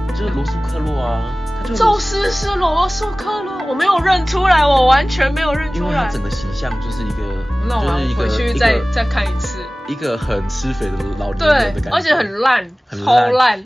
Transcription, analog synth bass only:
0.00 1.22 A1 medium
1.26 3.17 E1 medium
3.99 5.38 A1 medium
5.36 5.52 E1 medium
5.54 7.46 E1 loud
7.49 9.41 B1 loud
10.22 11.74 E1 medium
11.78 11.91 A1 loud

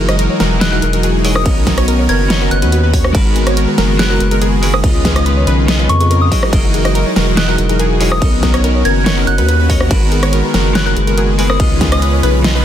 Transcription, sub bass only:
0.00 0.28 F#1 loud
0.40 0.81 E1 medium
0.82 1.47 E1 medium
1.46 2.08 B1 medium
2.09 2.50 F#1 medium
2.51 2.64 F#1 medium
2.62 3.13 D#2 loud
3.15 3.67 G#1 loud
3.78 4.19 F#1 medium
4.20 4.85 F#1 medium
4.84 5.46 C#2 medium
5.47 5.88 B1 loud
5.89 6.30 F2 loud
6.53 7.05 F#1 loud
7.16 7.57 E1 medium
7.58 8.20 E1 medium
8.22 8.84 B1 medium
8.85 9.26 F#1 medium
9.27 9.40 F#1 medium
9.38 9.90 D#2 loud
9.91 10.43 G#1 loud
10.54 10.95 F#1 medium
10.96 11.61 F#1 medium
11.60 12.22 C#2 medium
12.23 12.64 B1 medium

